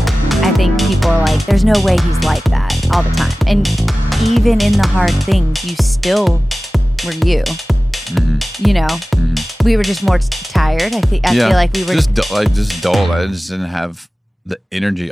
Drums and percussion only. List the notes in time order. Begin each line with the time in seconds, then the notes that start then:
0.08 kick, clap, closed hi-hat
0.32 clap, open hi-hat
0.45 closed hi-hat
0.55 kick, closed hi-hat
0.79 open hi-hat
0.92 closed hi-hat
1.03 kick, clap, closed hi-hat
1.27 open hi-hat
1.40 closed hi-hat
1.51 kick, closed hi-hat
1.75 open hi-hat
1.88 closed hi-hat
1.98 kick, clap
2.22 open hi-hat
2.35 closed hi-hat
2.46 kick, closed hi-hat
2.70 open hi-hat
2.83 closed hi-hat
2.94 kick, clap, closed hi-hat
3.17 open hi-hat
3.30 closed hi-hat
3.41 kick, closed hi-hat
3.65 open hi-hat
3.78 closed hi-hat
3.89 kick, clap, closed hi-hat
4.12 clap, open hi-hat
4.26 closed hi-hat
4.36 kick, closed hi-hat
4.60 open hi-hat
4.73 closed hi-hat
4.84 kick, clap, closed hi-hat
5.08 open hi-hat
5.21 closed hi-hat
5.32 kick, closed hi-hat
5.56 open hi-hat
5.69 closed hi-hat
5.79 kick, closed hi-hat
6.03 open hi-hat
6.16 closed hi-hat
6.27 kick, closed hi-hat
6.51 open hi-hat
6.64 closed hi-hat
6.74 kick, closed hi-hat
6.99 open hi-hat
7.12 closed hi-hat
7.22 kick, closed hi-hat
7.46 open hi-hat
7.59 closed hi-hat
7.70 kick, closed hi-hat
7.94 open hi-hat
8.07 closed hi-hat
8.17 kick, closed hi-hat
8.41 open hi-hat
8.54 closed hi-hat
8.65 kick, closed hi-hat
8.89 open hi-hat
9.02 closed hi-hat
9.13 kick, closed hi-hat
9.37 open hi-hat
9.49 closed hi-hat
9.60 kick, closed hi-hat
9.84 open hi-hat
9.97 closed hi-hat
10.08 kick, closed hi-hat
10.32 open hi-hat
10.45 closed hi-hat
10.56 kick, closed hi-hat
10.80 open hi-hat
10.93 closed hi-hat
11.03 kick, closed hi-hat
11.27 open hi-hat
11.40 closed hi-hat
11.51 kick, closed hi-hat
11.75 open hi-hat
11.88 closed hi-hat
11.98 kick, closed hi-hat
12.22 open hi-hat
12.35 closed hi-hat
12.46 kick, closed hi-hat
12.70 open hi-hat
12.83 closed hi-hat
12.94 snare, floor tom